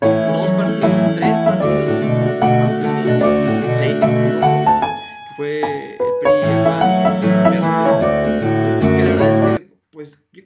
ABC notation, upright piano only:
X:1
M:4/4
L:1/8
Q:"Swing" 1/4=150
K:A
V:1 name="Upright piano"
c4 e2 f e | d4 f3 z | d4 e2 f a | g4 g2 B c- |
c e f e2 e2 c | d2 z4 c d |]